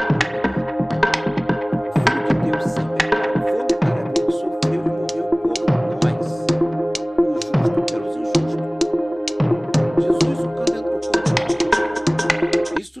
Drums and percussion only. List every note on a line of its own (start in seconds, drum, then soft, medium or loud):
0.10 mid tom medium
0.21 finger snap medium
0.44 cross-stick soft
0.91 high conga soft
1.03 cross-stick medium
1.14 finger snap medium
1.49 cross-stick soft
1.96 mid tom medium
2.07 finger snap medium
2.07 cross-stick medium
2.30 mid tom medium
2.30 high conga soft
2.53 cross-stick soft
2.77 high conga soft
3.00 finger snap medium
3.12 cross-stick medium
3.69 closed hi-hat medium
3.82 mid tom medium
4.16 closed hi-hat medium
4.63 closed hi-hat medium
4.63 high conga medium
5.09 closed hi-hat medium
5.56 closed hi-hat medium
5.68 mid tom medium
6.02 closed hi-hat medium
6.02 mid tom medium
6.02 high conga soft
6.49 closed hi-hat medium
6.49 high conga soft
6.95 closed hi-hat medium
7.42 closed hi-hat medium
7.54 mid tom medium
7.88 closed hi-hat medium
8.35 closed hi-hat medium
8.35 high conga medium
8.81 closed hi-hat medium
9.28 closed hi-hat medium
9.40 mid tom medium
9.74 closed hi-hat medium
9.74 mid tom medium
9.74 high conga soft
10.21 closed hi-hat medium
10.21 high conga medium
10.67 closed hi-hat medium
11.03 cabasa soft
11.14 cross-stick soft
11.14 closed hi-hat medium
11.26 mid tom medium
11.26 cabasa soft
11.37 finger snap medium
11.49 cabasa soft
11.60 closed hi-hat medium
11.72 cross-stick medium
11.72 cabasa soft
11.96 cabasa soft
12.07 closed hi-hat medium
12.07 high conga medium
12.19 cross-stick soft
12.19 cabasa soft
12.30 finger snap medium
12.53 closed hi-hat medium
12.66 cabasa medium